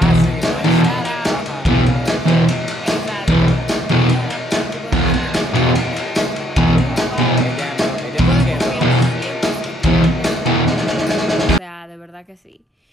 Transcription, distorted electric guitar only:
0.01 0.18 E2 medium
0.01 0.19 B2 medium
0.01 0.19 E3 medium
0.64 0.80 E2 medium
0.64 0.80 B2 loud
0.64 0.81 E3 loud
1.67 1.82 E2 medium
1.67 1.83 B2 loud
1.67 1.83 E3 loud
2.26 2.43 E2 medium
2.26 2.43 B2 loud
2.26 2.44 E3 medium
3.28 3.45 E2 medium
3.28 3.46 B2 medium
3.28 3.46 E3 medium
3.90 4.07 E2 medium
3.90 4.07 B2 loud
3.90 4.07 E3 loud
4.92 5.09 E2 medium
4.92 5.09 B2 medium
4.92 5.09 E3 loud
5.53 5.70 E2 medium
5.53 5.70 B2 medium
5.53 5.71 E3 loud
6.57 6.73 E2 medium
6.57 6.74 B2 medium
6.57 6.74 E3 loud
7.18 7.35 E2 loud
7.18 7.35 B2 loud
7.18 7.36 E3 loud
8.19 8.36 E2 medium
8.19 8.37 B2 medium
8.19 8.37 E3 medium
8.81 8.98 E2 medium
8.81 8.99 B2 medium
8.81 8.99 E3 medium
9.85 10.01 E2 loud
9.85 10.02 B2 medium
9.85 10.02 E3 loud
10.46 10.63 E2 loud
10.46 10.63 B2 medium
10.46 10.63 E3 loud
11.49 11.58 E2 loud

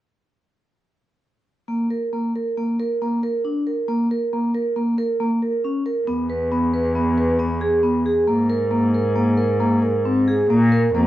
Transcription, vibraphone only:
1.68 1.86 A#3 soft
1.90 2.08 A#4 soft
2.13 2.30 A#3 soft
2.35 2.53 A#4 soft
2.57 2.74 A#3 soft
2.79 2.96 A#4 soft
3.01 3.18 A#3 soft
3.23 3.40 A#4 soft
3.44 3.62 D4 soft
3.66 3.84 A#4 soft
3.88 4.06 A#3 medium
4.11 4.28 A#4 soft
4.33 4.50 A#3 soft
4.55 4.72 A#4 soft
4.76 4.94 A#3 medium
4.98 5.16 A#4 medium
5.20 5.38 A#3 medium
5.42 5.60 A#4 medium
5.64 5.81 C#4 soft
5.86 6.03 A#4 soft
6.07 6.25 B3 medium
6.30 6.47 B4 soft
6.52 6.69 B3 soft
6.74 6.91 B4 medium
6.95 7.13 B3 medium
7.18 7.35 B4 medium
7.39 7.57 B3 medium
7.61 7.79 G#4 medium
7.83 8.01 B3 medium
8.06 8.23 G#4 medium
8.27 8.45 A#3 medium
8.49 8.67 A#4 medium
8.71 8.89 A#3 medium
8.94 9.12 A#4 medium
9.16 9.33 A#3 medium
9.38 9.55 A#4 medium
9.60 9.78 A#3 medium
9.83 10.00 A#4 medium
10.05 10.23 C4 soft
10.28 10.45 G#4 medium
10.50 10.67 A#3 medium
10.72 10.89 A#4 medium
10.95 11.07 A#3 medium

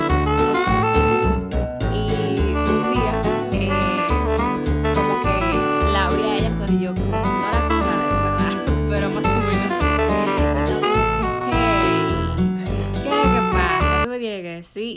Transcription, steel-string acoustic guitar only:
0.09 0.36 D3 loud
0.37 0.54 D3 medium
0.37 0.54 A3 medium
0.37 0.55 B3 loud
0.37 0.52 F#4 loud
0.54 0.66 B3 medium
0.54 0.65 F#4 medium
0.66 1.21 A2 loud
0.93 1.10 D3 loud
0.93 1.11 A3 medium
0.93 1.11 B3 medium
0.93 1.09 F#4 medium
1.11 1.23 B3 soft
1.11 1.22 F#4 medium
1.22 1.50 F#2 medium
1.51 1.79 B2 loud
1.80 2.35 A2 loud
2.08 2.25 E3 medium
2.08 2.25 A3 medium
2.08 2.26 C#4 medium
2.08 2.24 F#4 loud
2.25 2.38 C#4 soft
2.25 2.37 F#4 medium
2.37 2.64 D3 medium
2.65 2.82 D3 medium
2.65 2.83 A3 medium
2.65 2.83 B3 loud
2.65 2.81 F#4 medium
2.83 2.95 B3 medium
2.83 2.94 F#4 medium
2.94 3.50 A2 medium
3.23 3.40 D3 medium
3.23 3.40 A3 medium
3.23 3.40 B3 medium
3.23 3.39 F#4 medium
3.40 3.53 B3 soft
3.40 3.51 F#4 medium
3.52 3.79 G3 medium
3.80 3.97 G3 medium
3.80 3.97 B3 loud
3.80 3.95 E4 medium
3.96 4.10 B3 medium
3.96 4.08 E4 medium
4.09 4.64 D3 medium
4.37 4.54 G3 medium
4.37 4.55 B3 medium
4.37 4.52 E4 medium
4.54 4.67 B3 soft
4.54 4.66 E4 medium
4.66 4.93 D3 loud
4.94 5.11 D3 medium
4.94 5.12 A3 medium
4.94 5.12 B3 loud
4.94 5.10 F#4 medium
5.11 5.25 B3 soft
5.11 5.23 F#4 medium
5.24 5.79 A2 medium
5.51 5.79 D3 medium
5.51 5.80 A3 medium
5.51 5.80 B3 medium
5.51 5.80 F#4 medium
5.81 6.08 D3 medium
6.09 6.37 D3 medium
6.09 6.37 A3 loud
6.09 6.38 B3 loud
6.09 6.38 F#4 medium
6.38 6.66 E3 medium
6.67 6.95 F#3 medium
6.96 7.22 G3 medium
7.23 7.40 G3 medium
7.23 7.41 B3 loud
7.23 7.40 E4 medium
7.41 7.53 B3 soft
7.41 7.52 E4 medium
7.53 8.08 D3 medium
7.81 7.97 G3 medium
7.81 7.98 B3 medium
7.81 7.97 E4 medium
7.98 8.11 B3 soft
7.98 8.10 E4 medium
8.10 8.37 G3 medium
8.38 8.55 G3 medium
8.38 8.55 B3 medium
8.38 8.54 E4 medium
8.55 8.68 B3 soft
8.55 8.66 E4 medium
8.67 9.22 D3 medium
8.95 9.11 G3 medium
8.95 9.12 B3 medium
8.95 9.11 E4 medium
9.12 9.25 B3 soft
9.12 9.23 E4 medium
9.24 9.51 G3 loud
9.52 9.68 G3 medium
9.52 9.69 B3 loud
9.52 9.68 E4 loud
9.69 9.82 B3 soft
9.69 9.80 E4 medium
9.80 10.35 D3 medium
10.08 10.25 G3 medium
10.08 10.26 B3 loud
10.08 10.24 E4 medium
10.25 10.38 B3 soft
10.25 10.37 E4 medium
10.37 10.65 D3 medium
10.66 10.83 D3 medium
10.66 10.83 A3 medium
10.66 10.83 B3 loud
10.66 10.81 F#4 medium
10.83 10.95 B3 soft
10.83 10.94 F#4 medium
10.94 11.22 C3 medium
11.23 11.51 B2 medium
11.52 12.07 A2 medium
11.80 12.08 E3 medium
11.80 12.08 A3 medium
11.80 12.09 C#4 loud
11.80 12.09 F#4 medium
12.09 12.36 E3 medium
12.38 12.65 F#3 medium
12.66 12.92 G3 medium
12.94 13.10 G3 medium
12.94 13.11 B3 medium
12.94 13.09 E4 loud
13.11 13.24 B3 soft
13.11 13.22 E4 medium
13.23 13.51 F#3 medium
13.52 13.79 C3 medium
13.81 14.04 D3 loud

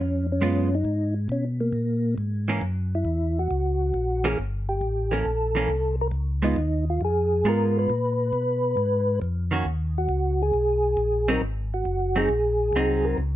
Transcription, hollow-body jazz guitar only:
0.41 0.68 G#3 medium
0.41 0.69 B3 medium
0.41 0.69 F4 medium
2.48 2.61 E3 medium
2.48 2.61 A#3 medium
2.48 2.61 C#4 medium
4.24 4.37 E3 medium
4.24 4.37 A#3 medium
4.24 4.37 C#4 medium
5.11 5.24 E3 soft
5.11 5.25 A#3 medium
5.11 5.25 C#4 medium
5.55 5.68 E3 medium
5.55 5.69 A#3 medium
5.55 5.69 C#4 medium
6.42 6.56 G#3 medium
6.42 6.56 B3 medium
6.42 6.57 F4 medium
7.45 7.89 G#3 soft
7.45 7.90 B3 soft
7.45 7.90 F4 medium
9.51 9.64 D#3 medium
9.51 9.64 A#3 medium
9.51 9.65 C#4 medium
9.51 9.65 F#4 medium
11.28 11.41 F#3 medium
11.28 11.40 C4 medium
11.28 11.41 D#4 medium
12.16 12.28 F#3 medium
12.16 12.28 C4 medium
12.16 12.29 D#4 medium
12.76 13.18 F#3 medium
12.76 13.19 C4 medium
12.76 13.19 D#4 medium

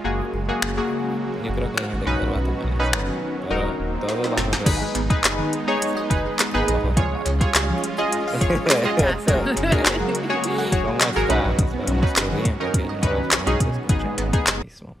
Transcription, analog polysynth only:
0.04 0.38 A#3 medium
0.04 0.39 F#4 medium
0.04 0.39 G#4 medium
0.49 0.71 A#3 medium
0.49 0.71 F#4 medium
0.49 0.71 G#4 medium
0.77 1.67 A#3 medium
0.77 1.67 F#4 medium
0.77 1.67 G#4 medium
2.06 2.64 C#4 medium
2.06 2.64 D#4 medium
2.06 2.64 B4 loud
2.79 3.35 C#4 medium
2.79 3.35 D#4 medium
2.79 3.36 B4 loud
3.50 4.40 D#4 medium
3.50 4.40 F#4 medium
3.50 4.41 A#4 loud
4.66 5.00 D#4 medium
4.66 5.00 G#4 medium
4.66 5.00 B4 medium
5.10 5.54 D#4 medium
5.10 5.54 G#4 medium
5.10 5.54 B4 loud
5.68 6.01 D#4 medium
5.68 6.01 G#4 medium
5.68 6.01 C#5 medium
6.10 6.44 D#4 medium
6.10 6.44 G#4 medium
6.10 6.44 B4 loud
6.54 6.88 D#4 medium
6.54 6.88 G#4 medium
6.54 6.88 B4 medium
6.97 7.31 F4 medium
6.97 7.31 G#4 medium
6.97 7.31 C#5 loud
7.41 7.85 F4 medium
7.41 7.85 G#4 medium
7.41 7.85 C#5 loud
7.98 8.32 F4 medium
7.98 8.32 G#4 medium
7.98 8.32 D#5 loud
8.41 8.75 F4 medium
8.41 8.75 G#4 medium
8.41 8.75 C#5 loud
8.85 9.18 F4 medium
8.85 9.19 G#4 medium
8.85 9.19 D#5 medium
9.28 9.62 F#4 medium
9.28 9.62 G#4 medium
9.28 9.62 A#4 medium
9.72 10.16 F#4 medium
9.72 10.16 G#4 medium
9.72 10.16 A#4 loud
10.30 10.63 F#4 medium
10.30 10.63 G#4 medium
10.30 10.63 C#5 loud
10.72 11.06 F#4 medium
10.72 11.06 G#4 medium
10.72 11.06 C#5 loud
11.16 11.30 F#4 medium
11.16 11.30 G#4 medium
11.16 11.30 A#4 loud
11.30 11.87 C#4 medium
11.30 11.88 D#4 medium
11.30 11.88 B4 loud
12.03 12.47 C#4 medium
12.03 12.47 D#4 medium
12.03 12.47 B4 loud
12.60 12.94 C#4 medium
12.60 12.94 D#4 medium
12.60 12.94 A#4 loud
13.03 13.37 C#4 medium
13.03 13.37 D#4 medium
13.03 13.37 B4 loud
13.47 13.80 C#4 medium
13.47 13.80 D#4 medium
13.47 13.80 G#4 loud
13.89 14.23 B3 medium
13.89 14.23 D#4 medium
13.89 14.23 G#4 medium
14.33 14.63 B3 medium
14.33 14.63 D#4 medium
14.33 14.63 G#4 loud

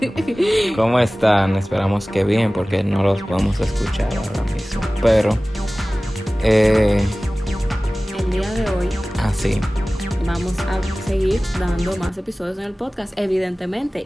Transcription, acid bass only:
0.03 0.10 A#2 medium
0.16 0.22 G2 loud
0.40 0.49 G3 medium
0.51 0.61 G1 medium
0.64 0.73 G3 loud
0.75 0.82 G2 medium
0.88 0.94 A#2 medium
0.99 1.06 G2 loud
1.23 1.33 G3 medium
1.36 1.45 G1 medium
1.47 1.57 G3 medium
1.60 1.66 G2 medium
1.71 1.78 A#2 medium
1.84 1.90 G2 medium
2.08 2.17 G3 medium
2.19 2.29 G1 medium
2.32 2.41 G3 loud
2.43 2.50 G2 medium
2.56 2.62 A#2 medium
2.67 2.74 G2 loud
2.91 3.01 G3 medium
3.04 3.13 G1 medium
3.15 3.25 G3 loud
3.28 3.34 G2 medium
3.39 3.46 G2 medium
3.52 3.58 A#2 medium
3.63 3.70 G2 loud
3.87 3.97 G3 medium
4.00 4.09 G1 medium
4.11 4.21 G3 loud
4.24 4.30 G2 medium
4.35 4.42 A#2 medium
4.48 4.54 G2 loud
4.72 4.81 G3 medium
4.83 4.93 G1 medium
4.96 5.05 G3 loud
5.07 5.14 G2 medium
5.20 5.26 A#2 medium
5.31 5.38 G2 loud
5.55 5.65 G3 medium
5.68 5.77 G1 medium
5.79 5.89 G3 loud
5.92 5.98 G2 medium
6.03 6.10 A#2 medium
6.16 6.22 G2 loud
6.40 6.49 G3 medium
6.51 6.61 G1 medium
6.64 6.73 G3 loud
6.75 6.82 G2 medium
6.88 6.94 A#2 medium
6.99 7.06 G2 loud
7.23 7.33 G3 medium
7.36 7.45 G1 medium
7.47 7.57 G3 loud
7.60 7.66 G2 medium
7.71 7.78 A#2 medium
7.84 7.90 G2 loud
8.08 8.17 G3 medium
8.19 8.29 G1 medium
8.32 8.41 G3 loud
8.43 8.50 G2 medium
8.56 8.62 A#2 medium
8.67 8.74 G2 loud
8.91 9.01 G3 medium
9.04 9.13 G1 medium
9.15 9.25 G3 loud
9.28 9.34 G2 medium
9.39 9.46 A#2 medium
9.52 9.58 G2 loud
9.76 9.85 G3 medium
9.87 9.97 G1 medium
10.00 10.09 G3 loud
10.11 10.18 G2 medium
10.24 10.30 A#2 medium
10.35 10.42 G2 loud
10.59 10.69 G3 medium
10.72 10.81 G1 medium
10.83 10.93 G3 loud
10.96 11.02 G2 medium
11.07 11.14 F2 medium
11.20 11.26 G#2 medium
11.31 11.38 F2 loud
11.55 11.65 F3 medium
11.68 11.77 F1 medium
11.79 11.89 F3 loud
11.92 11.98 F2 medium
12.03 12.09 G#2 medium

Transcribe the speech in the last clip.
¿Cómo están? Esperamos que bien, porque no los podemos escuchar ahora mismo. Pero, eh, el día de hoy ah, sí. vamos a seguir dando más episodios en el podcast, evidentemente.